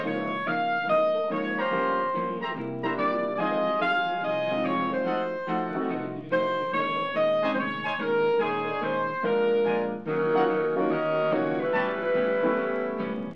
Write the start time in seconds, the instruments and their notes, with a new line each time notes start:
0.03 upright bass C#2, hollow-body jazz guitar C#3 F3 A#3 D#4, grand piano G#3 A#3 D#4 F4, saxophone section C#5
0.46 hollow-body jazz guitar C#3 F3 A#3 D#4, saxophone section F5
0.87 upright bass G#1, hollow-body jazz guitar C#3 F3 A#3 D#4, saxophone section D#5
1.30 hollow-body jazz guitar C#3 F3 A#3 D#4, grand piano G#3 A#3 D#4 F4, saxophone section C#5
1.57 trumpet section C#4 G4 F5 A#5, saxophone section C5
1.70 upright bass G1, hollow-body jazz guitar G2 F3 A#3, grand piano G3 A#3 C#4 F4
1.75 hollow-body jazz guitar C#4
2.13 hollow-body jazz guitar G2 F3 A#3 C#4
2.41 trumpet section G4 C5 E5 A#5
2.54 upright bass C2, hollow-body jazz guitar C3 G3 A#3
2.58 hollow-body jazz guitar E4
2.83 grand piano G3 A#3 D4 E4, trumpet section G4 C5 E5 A#5
2.97 hollow-body jazz guitar C3 G3 A#3 E4, saxophone section D5
3.35 upright bass F2, hollow-body jazz guitar F3, grand piano G#3, trumpet section F4 C5 D#5 G#5, saxophone section D5
3.39 grand piano C4 D#4 F4, hollow-body jazz guitar C4 D#4 G#4, saxophone section D#5
3.80 hollow-body jazz guitar F3 C4 D#4 G#4, saxophone section F5
4.08 muted upright bass stroke
4.21 upright bass C2, hollow-body jazz guitar F3 C4 D#4 G#4, saxophone section D#5
4.51 grand piano G#3 C4 D#4 F4
4.63 hollow-body jazz guitar F3 C4 D#4 G#4, saxophone section C#5
4.90 upright bass F#2, saxophone section C5
5.04 upright bass F2, hollow-body jazz guitar F3 A3 D#4 F#4, trumpet section F4 A4 D#5 F#5
5.47 hollow-body jazz guitar F3 A3 D#4 F#4, trumpet section F4 A4 D#5 F#5
5.75 grand piano A3 C4 D#4 F#4
5.88 upright bass C2, hollow-body jazz guitar F3 A3 D#4 F#4
6.30 hollow-body jazz guitar F3 A3 D#4 F#4, saxophone section C5
6.72 upright bass A#1, hollow-body jazz guitar A#2 D#3 G#3 C#4, saxophone section C#5
7.14 hollow-body jazz guitar A#2 D#3 G#3 C#4, saxophone section D#5
7.43 grand piano G#3 C4 C#4 D#4, trumpet section D#4 C5 C#5 G#5
7.54 upright bass F1, hollow-body jazz guitar A#2 D#3 G#3, saxophone section C5
7.59 hollow-body jazz guitar C#4, saxophone section C#5
7.84 trumpet section D#4 C5 C#5 G#5
7.98 upright bass G#1, hollow-body jazz guitar A#2 D#3 G#3 C#4, saxophone section A#4
8.39 upright bass A#1, hollow-body jazz guitar A#2 D#3 G#3 C#4, trumpet section D#4 C5 C#5 G#5, saxophone section G#4
8.81 hollow-body jazz guitar A#2 D#3 G#3 C#4, saxophone section C5
9.09 muted upright bass stroke
9.22 upright bass A#1, hollow-body jazz guitar A#2 F3 G#3 D4, grand piano G#3 A#3 D4 F4, saxophone section A#4
9.64 hollow-body jazz guitar A#2 F3 G#3 D4, grand piano G#3 A#3 D4 F4, trumpet section F4 A#4 D5 G#5
10.05 upright bass D#2, hollow-body jazz guitar D#3 A#3 C#4 F#4, saxophone section F#3 C#4 D#4 A#4
10.34 grand piano F#3 A#3 C#4 D#4 F4, trumpet section D#4 A#4 C#5 F#5
10.48 upright bass F#2, hollow-body jazz guitar D#3 A#3 C#4 F#4
10.76 grand piano F#3 A#3 C#4 D#4 F4, saxophone section A#3 D#4 F#4 C#5
10.89 upright bass D#2, hollow-body jazz guitar D#3 A#3 C#4 F#4, saxophone section C#4 F#4 A#4 D#5
11.31 upright bass C#2, hollow-body jazz guitar D#3 A#3 C#4 F#4, grand piano F#3 A#3 C#4 D#4 F4, saxophone section A#3 D#4 F#4 C#5
11.60 saxophone section G3 C#4 E4 B4
11.73 upright bass A1, hollow-body jazz guitar A2 G3 B3 C#4, trumpet section G4 B4 C#5 A5
12.15 upright bass G1, hollow-body jazz guitar A2 G3 B3 C#4
12.43 grand piano G3 A3 B3 C#4 E4
12.57 upright bass A1, hollow-body jazz guitar A2 G3 B3 C#4
12.98 upright bass E1, hollow-body jazz guitar A2 G3 B3 C#4